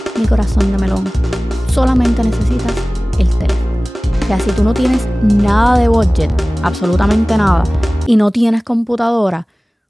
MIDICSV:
0, 0, Header, 1, 4, 480
1, 0, Start_track
1, 0, Key_signature, -5, "minor"
1, 0, Tempo, 361446
1, 324, Time_signature, 4, 2, 24, 8
1, 10709, End_track
2, 0, Start_track
2, 0, Title_t, "Ambient pad"
2, 0, Program_c, 0, 92
2, 0, Note_on_c, 0, 61, 79
2, 0, Note_on_c, 0, 65, 73
2, 0, Note_on_c, 0, 68, 77
2, 0, Note_on_c, 0, 70, 89
2, 271, Note_off_c, 0, 68, 0
2, 272, Note_off_c, 0, 61, 0
2, 272, Note_off_c, 0, 65, 0
2, 274, Note_off_c, 0, 70, 0
2, 328, Note_on_c, 0, 61, 82
2, 329, Note_on_c, 0, 70, 90
2, 330, Note_on_c, 0, 65, 71
2, 330, Note_on_c, 0, 68, 74
2, 4128, Note_off_c, 0, 70, 0
2, 4156, Note_on_c, 0, 72, 93
2, 7954, Note_off_c, 0, 65, 0
2, 7954, Note_off_c, 0, 68, 0
2, 7962, Note_off_c, 0, 72, 0
2, 8004, Note_on_c, 0, 63, 75
2, 8006, Note_on_c, 0, 66, 76
2, 8007, Note_on_c, 0, 70, 88
2, 10709, Note_off_c, 0, 61, 0
2, 10709, Note_off_c, 0, 63, 0
2, 10709, Note_off_c, 0, 66, 0
2, 10709, Note_off_c, 0, 70, 0
2, 10709, End_track
3, 0, Start_track
3, 0, Title_t, "Detuned saw bass"
3, 0, Program_c, 1, 39
3, 324, Note_on_c, 1, 34, 99
3, 1265, Note_off_c, 1, 34, 0
3, 1523, Note_on_c, 1, 34, 95
3, 2225, Note_off_c, 1, 34, 0
3, 2243, Note_on_c, 1, 34, 102
3, 3185, Note_off_c, 1, 34, 0
3, 3201, Note_on_c, 1, 34, 82
3, 3547, Note_off_c, 1, 34, 0
3, 3570, Note_on_c, 1, 29, 92
3, 4147, Note_off_c, 1, 29, 0
3, 4160, Note_on_c, 1, 34, 104
3, 5104, Note_off_c, 1, 34, 0
3, 5361, Note_on_c, 1, 34, 95
3, 6064, Note_off_c, 1, 34, 0
3, 6081, Note_on_c, 1, 34, 101
3, 7024, Note_off_c, 1, 34, 0
3, 7042, Note_on_c, 1, 34, 83
3, 7387, Note_off_c, 1, 34, 0
3, 7406, Note_on_c, 1, 29, 94
3, 7523, Note_on_c, 1, 39, 91
3, 7543, Note_off_c, 1, 29, 0
3, 7985, Note_off_c, 1, 39, 0
3, 8002, Note_on_c, 1, 39, 95
3, 8945, Note_off_c, 1, 39, 0
3, 9201, Note_on_c, 1, 39, 95
3, 9904, Note_off_c, 1, 39, 0
3, 9922, Note_on_c, 1, 39, 97
3, 10709, Note_off_c, 1, 39, 0
3, 10709, End_track
4, 0, Start_track
4, 0, Title_t, "Drums"
4, 82, Note_on_c, 9, 38, 92
4, 207, Note_off_c, 9, 38, 0
4, 207, Note_on_c, 9, 38, 79
4, 322, Note_on_c, 9, 42, 90
4, 323, Note_on_c, 9, 36, 119
4, 340, Note_off_c, 9, 38, 0
4, 455, Note_off_c, 9, 42, 0
4, 456, Note_off_c, 9, 36, 0
4, 564, Note_on_c, 9, 42, 64
4, 687, Note_on_c, 9, 36, 93
4, 697, Note_off_c, 9, 42, 0
4, 804, Note_on_c, 9, 38, 114
4, 804, Note_on_c, 9, 42, 82
4, 820, Note_off_c, 9, 36, 0
4, 937, Note_off_c, 9, 38, 0
4, 937, Note_off_c, 9, 42, 0
4, 1043, Note_on_c, 9, 42, 67
4, 1166, Note_on_c, 9, 38, 46
4, 1176, Note_off_c, 9, 42, 0
4, 1281, Note_on_c, 9, 42, 81
4, 1299, Note_off_c, 9, 38, 0
4, 1406, Note_on_c, 9, 38, 55
4, 1414, Note_off_c, 9, 42, 0
4, 1521, Note_on_c, 9, 42, 70
4, 1522, Note_on_c, 9, 36, 95
4, 1538, Note_off_c, 9, 38, 0
4, 1646, Note_on_c, 9, 38, 40
4, 1654, Note_off_c, 9, 42, 0
4, 1655, Note_off_c, 9, 36, 0
4, 1762, Note_off_c, 9, 38, 0
4, 1762, Note_on_c, 9, 38, 115
4, 1762, Note_on_c, 9, 42, 89
4, 1895, Note_off_c, 9, 38, 0
4, 1895, Note_off_c, 9, 42, 0
4, 2005, Note_on_c, 9, 38, 55
4, 2005, Note_on_c, 9, 46, 83
4, 2137, Note_off_c, 9, 38, 0
4, 2137, Note_off_c, 9, 46, 0
4, 2242, Note_on_c, 9, 36, 113
4, 2243, Note_on_c, 9, 42, 94
4, 2375, Note_off_c, 9, 36, 0
4, 2376, Note_off_c, 9, 42, 0
4, 2485, Note_on_c, 9, 42, 69
4, 2606, Note_on_c, 9, 36, 94
4, 2617, Note_off_c, 9, 42, 0
4, 2723, Note_on_c, 9, 38, 120
4, 2723, Note_on_c, 9, 42, 87
4, 2738, Note_off_c, 9, 36, 0
4, 2856, Note_off_c, 9, 38, 0
4, 2856, Note_off_c, 9, 42, 0
4, 2964, Note_on_c, 9, 42, 80
4, 3089, Note_on_c, 9, 38, 53
4, 3096, Note_off_c, 9, 42, 0
4, 3202, Note_on_c, 9, 36, 81
4, 3205, Note_on_c, 9, 42, 59
4, 3222, Note_off_c, 9, 38, 0
4, 3328, Note_on_c, 9, 38, 36
4, 3334, Note_off_c, 9, 36, 0
4, 3338, Note_off_c, 9, 42, 0
4, 3444, Note_off_c, 9, 38, 0
4, 3444, Note_on_c, 9, 38, 40
4, 3444, Note_on_c, 9, 42, 66
4, 3566, Note_off_c, 9, 38, 0
4, 3566, Note_on_c, 9, 38, 123
4, 3577, Note_off_c, 9, 42, 0
4, 3680, Note_off_c, 9, 38, 0
4, 3680, Note_on_c, 9, 38, 104
4, 3680, Note_on_c, 9, 42, 81
4, 3813, Note_off_c, 9, 38, 0
4, 3813, Note_off_c, 9, 42, 0
4, 3921, Note_on_c, 9, 42, 61
4, 4054, Note_off_c, 9, 42, 0
4, 4159, Note_on_c, 9, 42, 91
4, 4160, Note_on_c, 9, 36, 113
4, 4292, Note_off_c, 9, 42, 0
4, 4293, Note_off_c, 9, 36, 0
4, 4400, Note_on_c, 9, 42, 65
4, 4524, Note_on_c, 9, 36, 94
4, 4533, Note_off_c, 9, 42, 0
4, 4639, Note_on_c, 9, 38, 118
4, 4639, Note_on_c, 9, 42, 82
4, 4656, Note_off_c, 9, 36, 0
4, 4772, Note_off_c, 9, 38, 0
4, 4772, Note_off_c, 9, 42, 0
4, 5120, Note_on_c, 9, 42, 84
4, 5247, Note_on_c, 9, 38, 54
4, 5253, Note_off_c, 9, 42, 0
4, 5361, Note_on_c, 9, 36, 95
4, 5361, Note_on_c, 9, 42, 68
4, 5380, Note_off_c, 9, 38, 0
4, 5485, Note_on_c, 9, 38, 39
4, 5493, Note_off_c, 9, 36, 0
4, 5494, Note_off_c, 9, 42, 0
4, 5600, Note_off_c, 9, 38, 0
4, 5600, Note_on_c, 9, 38, 112
4, 5600, Note_on_c, 9, 42, 86
4, 5732, Note_off_c, 9, 38, 0
4, 5732, Note_off_c, 9, 42, 0
4, 5837, Note_on_c, 9, 38, 106
4, 5837, Note_on_c, 9, 42, 78
4, 5962, Note_off_c, 9, 38, 0
4, 5962, Note_off_c, 9, 42, 0
4, 5962, Note_on_c, 9, 38, 107
4, 5962, Note_on_c, 9, 42, 79
4, 6078, Note_off_c, 9, 42, 0
4, 6078, Note_on_c, 9, 42, 94
4, 6080, Note_on_c, 9, 36, 120
4, 6095, Note_off_c, 9, 38, 0
4, 6211, Note_off_c, 9, 42, 0
4, 6212, Note_off_c, 9, 36, 0
4, 6318, Note_on_c, 9, 38, 95
4, 6318, Note_on_c, 9, 42, 78
4, 6441, Note_off_c, 9, 38, 0
4, 6441, Note_off_c, 9, 42, 0
4, 6441, Note_on_c, 9, 38, 107
4, 6441, Note_on_c, 9, 42, 78
4, 6555, Note_off_c, 9, 38, 0
4, 6555, Note_off_c, 9, 42, 0
4, 6555, Note_on_c, 9, 38, 100
4, 6555, Note_on_c, 9, 42, 81
4, 6688, Note_off_c, 9, 38, 0
4, 6688, Note_off_c, 9, 42, 0
4, 7038, Note_on_c, 9, 42, 88
4, 7163, Note_on_c, 9, 38, 42
4, 7171, Note_off_c, 9, 42, 0
4, 7279, Note_on_c, 9, 42, 83
4, 7280, Note_on_c, 9, 36, 99
4, 7296, Note_off_c, 9, 38, 0
4, 7412, Note_off_c, 9, 42, 0
4, 7413, Note_off_c, 9, 36, 0
4, 7519, Note_on_c, 9, 42, 57
4, 7642, Note_off_c, 9, 42, 0
4, 7642, Note_on_c, 9, 42, 77
4, 7644, Note_on_c, 9, 36, 102
4, 7775, Note_off_c, 9, 42, 0
4, 7776, Note_off_c, 9, 36, 0
4, 7886, Note_on_c, 9, 42, 59
4, 8000, Note_off_c, 9, 42, 0
4, 8000, Note_on_c, 9, 42, 93
4, 8001, Note_on_c, 9, 36, 118
4, 8133, Note_off_c, 9, 36, 0
4, 8133, Note_off_c, 9, 42, 0
4, 8239, Note_on_c, 9, 42, 64
4, 8364, Note_on_c, 9, 36, 96
4, 8371, Note_off_c, 9, 42, 0
4, 8482, Note_on_c, 9, 38, 116
4, 8482, Note_on_c, 9, 42, 91
4, 8497, Note_off_c, 9, 36, 0
4, 8615, Note_off_c, 9, 38, 0
4, 8615, Note_off_c, 9, 42, 0
4, 8722, Note_on_c, 9, 42, 72
4, 8846, Note_on_c, 9, 38, 48
4, 8855, Note_off_c, 9, 42, 0
4, 8960, Note_on_c, 9, 42, 89
4, 8978, Note_off_c, 9, 38, 0
4, 9085, Note_on_c, 9, 38, 57
4, 9093, Note_off_c, 9, 42, 0
4, 9201, Note_on_c, 9, 36, 93
4, 9201, Note_on_c, 9, 42, 71
4, 9217, Note_off_c, 9, 38, 0
4, 9328, Note_on_c, 9, 38, 42
4, 9334, Note_off_c, 9, 36, 0
4, 9334, Note_off_c, 9, 42, 0
4, 9441, Note_off_c, 9, 38, 0
4, 9441, Note_on_c, 9, 38, 112
4, 9441, Note_on_c, 9, 42, 82
4, 9573, Note_off_c, 9, 38, 0
4, 9573, Note_off_c, 9, 42, 0
4, 9681, Note_on_c, 9, 38, 55
4, 9681, Note_on_c, 9, 46, 81
4, 9814, Note_off_c, 9, 38, 0
4, 9814, Note_off_c, 9, 46, 0
4, 9921, Note_on_c, 9, 42, 91
4, 9922, Note_on_c, 9, 36, 114
4, 10054, Note_off_c, 9, 42, 0
4, 10055, Note_off_c, 9, 36, 0
4, 10162, Note_on_c, 9, 42, 67
4, 10286, Note_on_c, 9, 36, 97
4, 10295, Note_off_c, 9, 42, 0
4, 10402, Note_on_c, 9, 38, 117
4, 10402, Note_on_c, 9, 42, 91
4, 10419, Note_off_c, 9, 36, 0
4, 10535, Note_off_c, 9, 38, 0
4, 10535, Note_off_c, 9, 42, 0
4, 10642, Note_on_c, 9, 42, 81
4, 10709, Note_off_c, 9, 42, 0
4, 10709, End_track
0, 0, End_of_file